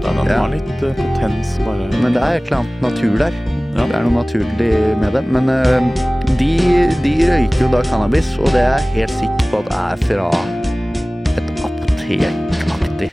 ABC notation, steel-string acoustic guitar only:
X:1
M:6/8
L:1/8
Q:3/8=64
K:Fdor
V:1 name="Steel-string acoustic guitar"
[F,,C,F,A,FG] [F,A,FG] [F,A,FG] [F,,C,F,A,FG] [F,A,FG] [F,A,FG] | [B,,F,B,DB] [B,DB] [F,B,DB] [B,,F,B,DB] [F,B,DB] [B,DB] | [E,F,B,EG] [B,EG] [F,B,EG] [E,F,B,EG] [F,B,EG] [B,EG] | [F,,C,F,A,CG] [F,A,CG] [F,A,CG] [F,,C,F,A,CG] [F,A,CG] [F,A,CG] |
[F,,C,F,A,CG] [F,A,CG] [F,A,CG] [F,,C,F,A,CG] [F,A,CG] [F,A,CG] | [B,,F,B,DF] [B,DF] [F,B,DF] [B,,F,B,DF] [F,B,DF] [B,DF] | [E,G,B,EF] [B,EF] [G,B,EF] [E,G,B,EF] [G,B,EF] [B,EF] |]